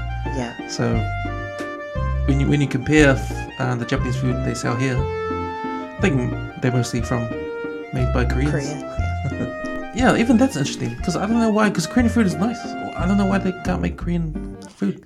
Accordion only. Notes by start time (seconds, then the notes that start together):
0.09 G5
0.25 A5
0.42 A#5
0.60 G5
0.77 D#5
0.94 F5
1.28 D5
1.79 D5
1.95 C5
2.13 D5
2.30 F5
2.48 G5
2.81 G5
2.98 F5
3.16 G5
3.34 G#5
3.50 A#5
3.82 D5
3.99 C5
4.15 D5
4.31 E5
4.65 C5
4.98 A4
5.81 D#5
5.98 D5
6.17 D#5
6.33 F5
6.50 G5
6.61 G5
6.67 F5
6.83 D5
7.01 D#5
7.34 A#4
7.83 F5
7.98 E5
8.16 F5
8.32 G5
8.49 A5
8.64 G5
8.81 E5
8.99 F5
9.32 D#5
9.82 G5
10.00 F5
10.16 G5
10.32 G#5
10.50 A#5
10.84 G#5
11.01 F5
11.17 G5
11.34 A5
11.51 A#5
11.83 D#5
12.01 D5
12.17 D#5
12.34 F5
12.39 G5
12.49 F5
12.58 G5
12.67 F5
14.53 A#3
14.62 D4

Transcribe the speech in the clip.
Yeah. So, when you, when you compare f- uh, the Japanese food they sell here, I think they're mostly from made by Koreans. Korea. Yeah. Yeah, even that's interesting because I don't know why. Because Korean food is nice. I don't know why they can't make Korean food.